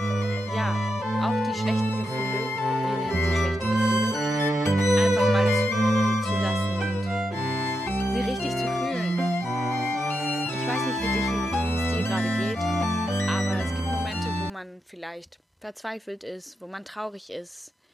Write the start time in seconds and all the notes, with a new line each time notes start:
Already playing: G#2 B4 E5 D6
0.10 D5
0.22 E5 C6
0.37 D5
0.48 G#2 D5 E5 B5
0.62 D5
0.75 E5
0.88 D5
1.01 A2 A4 C5 A5
1.15 C5
1.28 A4 B4
1.41 C5
1.53 A2 A4 C6
1.67 C5 E6
1.81 A4
1.93 C5
2.06 C3 A4 C5 C6
2.19 A4
2.33 C5
2.46 A4
2.58 C3 C5 A5
2.71 A4
2.84 C5
2.96 A4
3.10 E2 G4 E5 C6
3.35 D6
3.61 A2 C5 E6
3.74 G6
4.14 D3 A4 F#6
4.39 A6
4.65 G2 B4 G6
4.79 B6
5.18 G#2 D5 B5
5.46 C6
5.71 A2 C5 D6
6.25 G2 C5 E5 E6
6.79 B4 G5
7.07 F5
7.33 C3 E4 A5 C6
7.86 C2 G4 G5 E6
8.00 G6
8.39 C3 F4 F5 F6
8.67 D6
8.91 F3 F4 E5 C6
9.18 C4 F5
9.43 B2 D4 G5 B5
9.71 C6
9.96 D3 D6
10.10 F6
10.48 C3 E4 A5 E6
10.75 D6
11.01 C2 C6
11.27 D6
11.52 E2 B3 G#5 E6
11.78 E5
12.04 A2 C4 E5 G6
12.17 A6
12.56 F2 D4 F5 D6
12.82 A3 A5
13.08 G2 B3 D5 G6
13.20 B6
13.53 A6
13.59 E2 C4 E5 G6
13.86 G5
14.12 F2 D4 A5 F6
14.25 E6